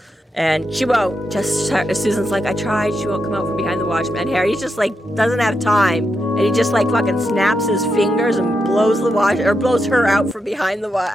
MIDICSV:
0, 0, Header, 1, 6, 480
1, 0, Start_track
1, 0, Key_signature, 5, "minor"
1, 0, Tempo, 753769
1, 298, Time_signature, 6, 3, 24, 8
1, 773, Tempo, 729040
1, 2213, Tempo, 792602
1, 2693, Tempo, 859599
1, 3173, Tempo, 757576
1, 3653, Tempo, 715990
1, 4613, Tempo, 688073
1, 6053, Tempo, 739827
1, 6706, End_track
2, 0, Start_track
2, 0, Title_t, "Cornet"
2, 0, Program_c, 0, 56
2, 302, Note_on_c, 0, 71, 31
2, 1735, Note_on_c, 0, 73, 36
2, 1745, Note_off_c, 0, 71, 0
2, 2977, Note_off_c, 0, 73, 0
2, 3906, Note_on_c, 0, 73, 54
2, 4377, Note_on_c, 0, 71, 44
2, 4387, Note_off_c, 0, 73, 0
2, 4621, Note_on_c, 0, 70, 54
2, 4632, Note_off_c, 0, 71, 0
2, 5083, Note_on_c, 0, 68, 52
2, 5094, Note_off_c, 0, 70, 0
2, 5322, Note_off_c, 0, 68, 0
2, 5327, Note_on_c, 0, 67, 51
2, 6040, Note_off_c, 0, 67, 0
2, 6706, End_track
3, 0, Start_track
3, 0, Title_t, "French horn section"
3, 0, Program_c, 1, 60
3, 298, Note_on_c, 1, 68, 31
3, 2950, Note_off_c, 1, 68, 0
3, 3171, Note_on_c, 1, 63, 35
3, 4586, Note_off_c, 1, 63, 0
3, 4614, Note_on_c, 1, 63, 36
3, 5313, Note_off_c, 1, 63, 0
3, 5331, Note_on_c, 1, 58, 44
3, 6056, Note_off_c, 1, 58, 0
3, 6058, Note_on_c, 1, 60, 45
3, 6289, Note_off_c, 1, 60, 0
3, 6289, Note_on_c, 1, 63, 43
3, 6526, Note_off_c, 1, 63, 0
3, 6531, Note_on_c, 1, 60, 46
3, 6706, Note_off_c, 1, 60, 0
3, 6706, End_track
4, 0, Start_track
4, 0, Title_t, "Euphonium"
4, 0, Program_c, 2, 58
4, 299, Note_on_c, 2, 56, 32
4, 2951, Note_off_c, 2, 56, 0
4, 3174, Note_on_c, 2, 59, 34
4, 3872, Note_off_c, 2, 59, 0
4, 3893, Note_on_c, 2, 59, 40
4, 4607, Note_on_c, 2, 58, 42
4, 4617, Note_off_c, 2, 59, 0
4, 6043, Note_off_c, 2, 58, 0
4, 6048, Note_on_c, 2, 56, 46
4, 6706, Note_off_c, 2, 56, 0
4, 6706, End_track
5, 0, Start_track
5, 0, Title_t, "Trombone"
5, 0, Program_c, 3, 57
5, 307, Note_on_c, 3, 51, 29
5, 1704, Note_off_c, 3, 51, 0
5, 1732, Note_on_c, 3, 52, 35
5, 2953, Note_off_c, 3, 52, 0
5, 3171, Note_on_c, 3, 51, 35
5, 3411, Note_on_c, 3, 52, 34
5, 3420, Note_off_c, 3, 51, 0
5, 3651, Note_off_c, 3, 52, 0
5, 3658, Note_on_c, 3, 54, 35
5, 3899, Note_on_c, 3, 56, 32
5, 3909, Note_off_c, 3, 54, 0
5, 4615, Note_on_c, 3, 51, 36
5, 4625, Note_off_c, 3, 56, 0
5, 5327, Note_off_c, 3, 51, 0
5, 5336, Note_on_c, 3, 51, 43
5, 5565, Note_off_c, 3, 51, 0
5, 5568, Note_on_c, 3, 52, 46
5, 5808, Note_on_c, 3, 51, 45
5, 5819, Note_off_c, 3, 52, 0
5, 6056, Note_off_c, 3, 51, 0
5, 6059, Note_on_c, 3, 51, 43
5, 6706, Note_off_c, 3, 51, 0
5, 6706, End_track
6, 0, Start_track
6, 0, Title_t, "Tuba"
6, 0, Program_c, 4, 58
6, 299, Note_on_c, 4, 32, 31
6, 2951, Note_off_c, 4, 32, 0
6, 3172, Note_on_c, 4, 44, 33
6, 4586, Note_off_c, 4, 44, 0
6, 4611, Note_on_c, 4, 43, 39
6, 6025, Note_off_c, 4, 43, 0
6, 6055, Note_on_c, 4, 42, 45
6, 6706, Note_off_c, 4, 42, 0
6, 6706, End_track
0, 0, End_of_file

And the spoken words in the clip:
And she won't. Just uh, Susan's like, I tried. She won't come out from behind the wash. And Harry's just like doesn't have time, and he just like fucking snaps his fingers and blows the wash or blows her out from behind the wash.